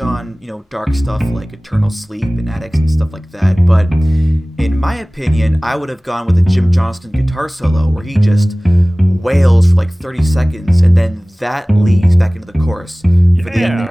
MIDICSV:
0, 0, Header, 1, 3, 480
1, 0, Start_track
1, 0, Tempo, 676437
1, 857, Time_signature, 4, 2, 24, 8
1, 9840, End_track
2, 0, Start_track
2, 0, Title_t, "Fingered electric bass"
2, 0, Program_c, 0, 33
2, 0, Note_on_c, 0, 34, 112
2, 94, Note_off_c, 0, 34, 0
2, 616, Note_on_c, 0, 37, 95
2, 741, Note_off_c, 0, 37, 0
2, 741, Note_on_c, 0, 35, 77
2, 836, Note_off_c, 0, 35, 0
2, 855, Note_on_c, 0, 34, 113
2, 962, Note_off_c, 0, 34, 0
2, 1225, Note_on_c, 0, 32, 76
2, 1318, Note_off_c, 0, 32, 0
2, 1577, Note_on_c, 0, 34, 83
2, 1776, Note_off_c, 0, 34, 0
2, 1941, Note_on_c, 0, 39, 86
2, 2142, Note_off_c, 0, 39, 0
2, 2426, Note_on_c, 0, 42, 77
2, 2519, Note_off_c, 0, 42, 0
2, 2536, Note_on_c, 0, 41, 78
2, 2663, Note_off_c, 0, 41, 0
2, 2663, Note_on_c, 0, 40, 81
2, 2758, Note_off_c, 0, 40, 0
2, 2778, Note_on_c, 0, 39, 105
2, 3083, Note_off_c, 0, 39, 0
2, 3257, Note_on_c, 0, 37, 88
2, 3457, Note_off_c, 0, 37, 0
2, 3737, Note_on_c, 0, 39, 101
2, 3938, Note_off_c, 0, 39, 0
2, 4457, Note_on_c, 0, 41, 82
2, 4565, Note_off_c, 0, 41, 0
2, 4586, Note_on_c, 0, 42, 92
2, 4696, Note_off_c, 0, 42, 0
2, 4696, Note_on_c, 0, 41, 104
2, 4804, Note_off_c, 0, 41, 0
2, 5065, Note_on_c, 0, 36, 80
2, 5160, Note_off_c, 0, 36, 0
2, 5418, Note_on_c, 0, 39, 80
2, 5619, Note_off_c, 0, 39, 0
2, 5787, Note_on_c, 0, 44, 92
2, 5987, Note_off_c, 0, 44, 0
2, 6140, Note_on_c, 0, 41, 91
2, 6246, Note_off_c, 0, 41, 0
2, 6379, Note_on_c, 0, 42, 79
2, 6486, Note_off_c, 0, 42, 0
2, 6620, Note_on_c, 0, 41, 97
2, 6925, Note_off_c, 0, 41, 0
2, 7226, Note_on_c, 0, 39, 86
2, 7426, Note_off_c, 0, 39, 0
2, 7577, Note_on_c, 0, 41, 100
2, 7778, Note_off_c, 0, 41, 0
2, 8296, Note_on_c, 0, 44, 94
2, 8403, Note_off_c, 0, 44, 0
2, 8425, Note_on_c, 0, 42, 72
2, 8519, Note_off_c, 0, 42, 0
2, 8536, Note_on_c, 0, 41, 95
2, 8643, Note_off_c, 0, 41, 0
2, 8903, Note_on_c, 0, 39, 78
2, 8998, Note_off_c, 0, 39, 0
2, 9255, Note_on_c, 0, 41, 77
2, 9455, Note_off_c, 0, 41, 0
2, 9619, Note_on_c, 0, 46, 85
2, 9820, Note_off_c, 0, 46, 0
2, 9840, End_track
3, 0, Start_track
3, 0, Title_t, "Muted fingered electric bass strokes"
3, 1817, Note_on_c, 9, 29, 50
3, 1888, Note_off_c, 9, 29, 0
3, 5661, Note_on_c, 9, 29, 53
3, 5732, Note_off_c, 9, 29, 0
3, 7099, Note_on_c, 9, 29, 45
3, 7170, Note_off_c, 9, 29, 0
3, 9495, Note_on_c, 9, 29, 49
3, 9566, Note_off_c, 9, 29, 0
3, 9840, End_track
0, 0, End_of_file